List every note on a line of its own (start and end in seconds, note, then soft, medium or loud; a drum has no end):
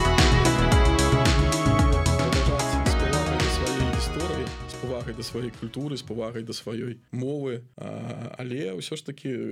0.00 0.42 G#3 medium
0.00 0.42 B3 medium
0.00 0.42 E4 medium
0.00 0.42 F#4 medium
0.00 0.45 F#4 loud
0.00 2.82 G#4 medium
0.00 2.82 E5 medium
0.00 0.68 F#5 medium
0.00 0.70 B5 medium
0.05 0.15 E1 medium
0.05 0.15 B3 medium
0.05 closed hi-hat soft
0.18 0.29 B3 medium
0.18 kick loud
0.18 snare loud
0.18 closed hi-hat medium
0.32 0.42 E1 medium
0.32 closed hi-hat soft
0.32 high conga medium
0.45 0.68 C#3 medium
0.45 0.68 G#3 medium
0.45 0.68 B3 medium
0.45 0.58 E4 medium
0.45 0.68 E4 medium
0.45 1.21 E4 medium
0.45 0.68 F#4 loud
0.45 open hi-hat loud
0.45 high conga medium
0.58 0.69 E1 medium
0.58 0.69 B3 medium
0.58 closed hi-hat soft
0.72 2.56 C#3 medium
0.72 2.56 G#3 medium
0.72 2.56 C#4 medium
0.72 0.82 C#4 medium
0.72 2.56 E4 medium
0.72 2.56 G#4 medium
0.72 2.84 C#5 medium
0.72 2.84 C#6 loud
0.72 kick loud
0.72 closed hi-hat medium
0.85 0.96 C#2 medium
0.85 closed hi-hat soft
0.99 1.09 C#2 loud
0.99 1.11 E4 medium
0.99 open hi-hat loud
1.12 1.22 C#2 medium
1.12 1.22 C#4 medium
1.12 closed hi-hat soft
1.12 high conga medium
1.25 1.36 C#4 medium
1.25 kick loud
1.25 snare loud
1.25 closed hi-hat medium
1.39 1.49 C#2 medium
1.39 closed hi-hat soft
1.52 1.65 E4 medium
1.52 open hi-hat loud
1.66 1.76 G#1 medium
1.66 1.76 C#4 medium
1.66 closed hi-hat soft
1.66 high conga medium
1.79 1.89 C#4 medium
1.79 kick loud
1.79 closed hi-hat medium
1.92 2.03 E2 medium
1.92 closed hi-hat soft
2.06 2.16 E2 loud
2.06 2.19 E4 medium
2.06 open hi-hat loud
2.06 high conga medium
2.19 2.30 E2 medium
2.19 2.30 C#4 medium
2.19 snare soft
2.19 closed hi-hat soft
2.33 2.43 C#4 medium
2.33 kick loud
2.33 snare loud
2.33 closed hi-hat medium
2.46 2.56 C#2 medium
2.46 closed hi-hat soft
2.46 high conga medium
2.59 2.82 G#3 medium
2.59 2.82 C#4 medium
2.59 2.82 E4 medium
2.59 2.72 E4 medium
2.59 2.82 G#4 loud
2.59 open hi-hat loud
2.73 2.83 C#2 medium
2.73 2.83 C#4 medium
2.73 closed hi-hat soft
2.86 4.70 F#3 medium
2.86 4.70 A#3 medium
2.86 2.97 A#3 medium
2.86 3.39 D#4 medium
2.86 4.70 D#4 medium
2.86 4.70 F#4 loud
2.86 4.98 A#4 medium
2.86 4.98 D#5 medium
2.86 7.11 F#5 medium
2.86 4.98 D#6 medium
2.86 kick loud
2.86 closed hi-hat medium
3.00 3.10 D#2 medium
3.00 closed hi-hat soft
3.13 3.23 D#2 loud
3.13 3.26 D#4 medium
3.13 open hi-hat loud
3.26 3.37 D#2 medium
3.26 3.37 A#3 medium
3.26 closed hi-hat soft
3.40 3.50 A#3 medium
3.40 3.90 F#4 loud
3.40 kick loud
3.40 snare loud
3.40 closed hi-hat medium
3.53 3.64 D#2 medium
3.53 closed hi-hat soft
3.67 3.79 D#4 medium
3.67 open hi-hat loud
3.80 3.90 D#2 medium
3.80 3.90 A#3 medium
3.80 closed hi-hat soft
3.80 high conga medium
3.93 4.04 A#3 medium
3.93 4.21 G#4 loud
3.93 kick loud
3.93 closed hi-hat medium
4.07 4.17 D#2 medium
4.07 closed hi-hat soft
4.20 4.31 D#2 loud
4.20 4.33 D#4 medium
4.20 4.70 F#4 loud
4.20 open hi-hat loud
4.33 4.44 D#2 medium
4.33 4.44 A#3 medium
4.33 closed hi-hat soft
4.47 4.57 A#3 medium
4.47 kick loud
4.47 snare loud
4.47 closed hi-hat medium
4.60 4.71 D#2 medium
4.60 closed hi-hat soft
4.60 high conga medium
4.74 4.96 F#3 medium
4.74 4.96 A#3 medium
4.74 4.96 D#4 medium
4.74 4.86 D#4 medium
4.74 4.96 F#4 loud
4.74 5.54 F#4 loud
4.74 open hi-hat loud
4.74 high conga medium
4.87 4.98 D#2 medium
4.87 4.97 A#3 medium
4.87 closed hi-hat soft
5.00 6.06 F#3 medium
5.00 6.06 A3 medium
5.00 5.11 C#4 medium
5.00 6.06 C#4 medium
5.00 6.06 F#4 medium
5.00 6.06 A4 medium
5.00 6.06 C#5 medium
5.00 6.07 C#6 medium
5.00 kick loud
5.00 closed hi-hat loud
5.14 5.24 F#1 medium
5.14 closed hi-hat soft
5.27 5.38 F#1 loud
5.27 5.40 F#4 medium
5.27 open hi-hat loud
5.41 5.51 F#1 medium
5.41 5.51 C#4 medium
5.41 closed hi-hat soft
5.41 high conga medium
5.54 5.64 C#4 medium
5.54 6.04 E4 medium
5.54 kick loud
5.54 snare loud
5.54 closed hi-hat loud
5.67 5.78 F#1 medium
5.67 closed hi-hat soft
5.81 5.94 F#4 medium
5.81 open hi-hat loud
5.94 6.05 F#2 medium
5.94 6.05 C#4 medium
5.94 closed hi-hat soft
5.94 high conga medium
6.08 6.88 B2 medium
6.08 6.88 F#3 medium
6.08 6.18 B3 medium
6.08 6.88 B3 medium
6.08 6.88 D#4 medium
6.08 6.84 D#4 medium
6.08 6.88 F#4 loud
6.08 7.14 B4 medium
6.08 7.14 D#5 medium
6.08 7.14 D#6 medium
6.08 kick loud
6.08 closed hi-hat loud
6.21 6.31 B1 medium
6.21 closed hi-hat soft
6.34 6.45 B1 medium
6.34 6.47 D#4 medium
6.34 open hi-hat loud
6.34 high conga medium
6.48 6.58 A1 medium
6.48 6.58 B3 medium
6.48 snare soft
6.48 closed hi-hat soft
6.61 6.72 B3 medium
6.61 kick loud
6.61 snare loud
6.61 closed hi-hat medium
6.74 6.85 B1 medium
6.74 closed hi-hat soft
6.74 high conga medium
6.88 7.01 D#4 medium
6.88 open hi-hat loud
7.01 7.12 B1 medium
7.01 7.12 B3 medium
7.01 closed hi-hat soft